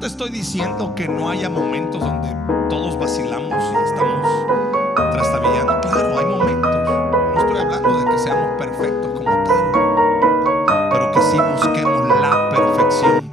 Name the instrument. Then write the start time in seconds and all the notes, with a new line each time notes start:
grand piano
0.59 G#2
1.08 B3 D#4 G#4
1.56 B3 D#4 G#4
2.01 D#2
2.49 B3 D#4 G#4
3.00 B3 D#4 G#4
3.51 G#2 G#4 G#5
3.74 A#4 A#5
4.00 G#3 B3 G#4 B4 B5
4.24 A#4 A#5
4.48 G#3 B3 G#4 B4 B5
4.73 C#5 C#6
4.97 D#2 D#5 D#6
5.20 C#5 C#6
5.44 G#3 B3 G#4 B4 B5
5.68 E5 E6
5.93 G#3 B3 G#4 D#5 D#6
6.17 C#5 C#6
6.40 E2 B4 B5
6.63 D#5 D#6
6.87 G#3 B3 G#4 C#5 C#6
7.13 B4 B5
7.36 G#3 B3 G#4 A#4 A#5
7.60 G#4 G#5
7.84 B2 B4 B5
8.06 A#4 A#5
8.30 G#3 B3 G#4 G#5
8.79 G#3 B3 G#4
9.26 G2 A#4 A#5
9.49 B4 B5
9.74 A#3 D#4 C#5 C#6
9.97 A#4 A#5
10.22 A#3 D#4 B4 B5
10.46 C#5 C#6
10.68 G2 D#5 D#6
10.91 C#5 C#6
11.15 A#3 D#4 B4 B5
11.38 E5 E6
11.62 A#3 D#4 D#5 D#6
11.85 C#5 C#6
12.09 G#2 B4 B5
12.32 D#5 D#6
12.56 G#3 B3 D#4 C#5 C#6
12.78 B4 B5
13.03 G#3 B3 D#4 A#4 A#5